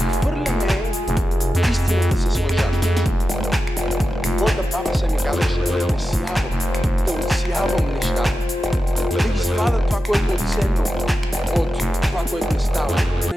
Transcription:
Already playing: ambient pad G#3 F4 G#4
0.00 fm bass F1
0.13 closed hi-hat, shaker
0.22 kick, closed hi-hat, shaker
0.46 fm bass F1, finger snap, open hi-hat, shaker
0.60 closed hi-hat, shaker
0.69 kick, clap, closed hi-hat, shaker
0.85 shaker
0.93 open hi-hat, shaker
1.08 fm bass F1, closed hi-hat, shaker
1.17 kick, closed hi-hat, shaker
1.31 closed hi-hat, shaker
1.40 open hi-hat, shaker
1.55 fm bass F2, closed hi-hat, shaker
1.64 kick, clap, closed hi-hat, shaker
1.78 closed hi-hat, shaker
1.88 fm bass F2, open hi-hat, shaker
2.02 closed hi-hat, shaker
2.11 fm bass F1, kick, closed hi-hat, shaker
2.26 closed hi-hat, shaker
2.35 fm bass F2, kick, open hi-hat, shaker
2.49 fm bass F2, finger snap, closed hi-hat, shaker
2.58 kick, snare, clap, closed hi-hat, shaker
2.73 snare, shaker
2.82 fm bass F2, snare, open hi-hat, shaker
2.97 snare, closed hi-hat, shaker
3.06 fm bass F1, ambient pad C5, kick, closed hi-hat, shaker
3.20 closed hi-hat, shaker
3.29 wobble bass F1, open hi-hat, shaker
3.44 closed hi-hat, shaker
3.53 kick, clap, closed hi-hat, shaker
3.67 finger snap
3.77 wobble bass F1, open hi-hat, shaker
3.91 closed hi-hat, shaker
4.00 kick, closed hi-hat, shaker
4.24 fm bass F1, finger snap, open hi-hat, shaker
4.38 closed hi-hat, shaker
4.47 kick, clap, closed hi-hat, shaker
4.63 shaker
4.71 open hi-hat, shaker
4.86 wobble bass F1, closed hi-hat, shaker
4.95 kick, closed hi-hat, shaker
5.09 closed hi-hat, shaker
5.18 open hi-hat, shaker
5.33 wobble bass F2, closed hi-hat, shaker
5.42 kick, clap, closed hi-hat, shaker
5.66 wobble bass F2, open hi-hat, shaker
5.80 closed hi-hat, shaker
5.89 wobble bass F#1, kick, closed hi-hat, shaker
6.13 fm bass F1, kick, open hi-hat, shaker
6.27 finger snap, closed hi-hat, shaker
6.36 kick, clap, closed hi-hat, shaker
6.51 fm bass F1, shaker
6.60 open hi-hat, shaker
6.75 finger snap, closed hi-hat, shaker
6.84 fm bass F1, kick, closed hi-hat, shaker
6.98 closed hi-hat, shaker
7.07 wobble bass F1, open hi-hat, shaker
7.22 closed hi-hat, shaker
7.31 kick, clap, closed hi-hat, shaker
7.45 finger snap
7.55 wobble bass F1, open hi-hat, shaker
7.69 closed hi-hat, shaker
7.78 kick, closed hi-hat, shaker
8.02 fm bass F1, finger snap, open hi-hat, shaker
8.16 closed hi-hat, shaker
8.25 kick, clap, closed hi-hat, shaker
8.41 shaker
8.49 open hi-hat, shaker
8.63 wobble bass F1, closed hi-hat, shaker
8.73 kick, closed hi-hat, shaker
8.87 closed hi-hat, shaker
8.96 open hi-hat, shaker
9.11 wobble bass F2, closed hi-hat, shaker
9.20 kick, clap, closed hi-hat, shaker
9.44 wobble bass F2, open hi-hat, shaker
9.58 closed hi-hat, shaker
9.67 wobble bass F1, kick, closed hi-hat, shaker
9.91 kick, open hi-hat, shaker
10.05 finger snap, closed hi-hat, shaker
10.14 fm bass F1, kick, clap, closed hi-hat, shaker
10.29 wobble bass F1, closed hi-hat, shaker
10.38 fm bass D#1, open hi-hat, shaker
10.52 finger snap, closed hi-hat, shaker
10.62 fm bass F1, ambient pad G#4, kick, closed hi-hat, shaker
10.76 closed hi-hat, shaker
10.85 wobble bass F1, open hi-hat, shaker
11.00 closed hi-hat, shaker
11.09 kick, clap, closed hi-hat, shaker
11.23 finger snap
11.33 wobble bass F1, open hi-hat, shaker
11.47 closed hi-hat, shaker
11.56 kick, closed hi-hat, shaker
11.80 fm bass F1, finger snap, open hi-hat, shaker
11.94 closed hi-hat, shaker
12.03 kick, clap, closed hi-hat, shaker
12.19 shaker
12.27 open hi-hat, shaker
12.41 wobble bass F1, closed hi-hat, shaker
12.51 kick, closed hi-hat, shaker
12.65 closed hi-hat, shaker
12.74 open hi-hat, shaker
12.89 wobble bass F2, closed hi-hat, shaker
12.98 kick, clap, closed hi-hat, shaker
13.22 wobble bass F2, open hi-hat, shaker

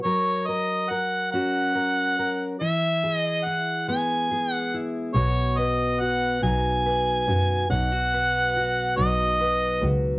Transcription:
0.03 steel-string acoustic guitar F#3 A#4, harmonica C#5
0.47 steel-string acoustic guitar A#4, harmonica D#5
0.90 steel-string acoustic guitar A#4, harmonica F#5
1.32 steel-string acoustic guitar C#4 F#4, harmonica F#5
1.75 steel-string acoustic guitar A#4
2.19 steel-string acoustic guitar A#4
2.60 steel-string acoustic guitar E3 E4, harmonica E5
3.04 steel-string acoustic guitar G#4
3.15 harmonica D#5
3.44 steel-string acoustic guitar E4, harmonica F#5
3.88 steel-string acoustic guitar G#3 B3, harmonica G#5
4.31 steel-string acoustic guitar G#4
4.52 harmonica F#5
4.74 steel-string acoustic guitar E4
5.14 double bass B1, steel-string acoustic guitar B2 F#4, harmonica C#5
5.58 steel-string acoustic guitar B4, harmonica D#5
6.00 steel-string acoustic guitar F#4, harmonica F#5
6.42 double bass B1, steel-string acoustic guitar F#3 D#4, harmonica G#5
6.86 steel-string acoustic guitar B4
7.28 double bass F#2, steel-string acoustic guitar F#4
7.70 double bass B1, steel-string acoustic guitar B2 D#4, harmonica F#5
7.92 steel-string acoustic guitar F#4
8.14 steel-string acoustic guitar B4
8.57 steel-string acoustic guitar F#4
8.97 double bass B1, steel-string acoustic guitar F#3 D#4, harmonica D#5
9.40 steel-string acoustic guitar B4
9.82 double bass C#2, steel-string acoustic guitar F#4

